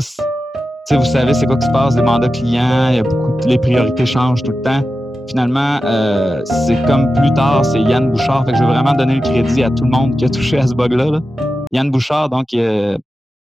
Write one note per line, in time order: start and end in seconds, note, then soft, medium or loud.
0.19 0.53 D5 medium
0.55 0.93 D#5 soft
0.90 3.70 D#2 soft
0.90 2.31 C5 soft
0.90 1.28 F5 medium
1.27 2.67 A#2 soft
1.27 1.64 D#5 medium
1.62 3.01 D#3 soft
1.62 1.99 F5 medium
1.97 3.36 G3 soft
1.97 2.66 D5 medium
2.69 3.06 C5 medium
3.04 3.73 D#3 soft
3.04 3.41 A#4 soft
3.39 3.72 C5 medium
3.74 6.46 F2 soft
3.74 5.10 G#4 soft
3.74 5.09 D#5 medium
4.10 5.44 C3 soft
4.44 5.78 G#3 soft
4.79 6.13 C4 soft
5.81 6.49 G#3 soft
5.81 6.17 D5 medium
6.15 6.51 D#5 medium
6.50 9.20 D#2 soft
6.50 7.83 C5 soft
6.50 6.82 F5 medium
6.84 8.17 A#2 soft
6.84 7.19 D#5 medium
7.17 8.51 D#3 soft
7.17 7.53 F5 medium
7.51 8.86 G3 soft
7.51 7.87 D5 medium
7.86 9.20 G4 soft
7.86 8.21 D#5 medium
8.19 8.52 F5 medium
8.53 9.22 D#3 soft
8.53 8.90 G5 medium
8.87 9.24 F5 medium
9.22 11.67 D#2 soft
9.22 11.36 G4 soft
9.22 11.35 D#5 medium
9.60 10.98 A#2 soft
9.95 11.36 D3 soft
10.30 11.67 G3 soft
11.38 11.67 D3 soft
11.38 11.67 D5 medium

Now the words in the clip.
sais, vous savez c'est quoi qui se passe, des mandats clients, il y a beaucoup les priorités changent tout le temps. Finalement, euh, c'est comme plus tard, c'est Yann Bouchard. Fait que je veux vraiment donner le crédit à tout le monde qui a touché à ce bug-là. Yann Bouchard, donc euh,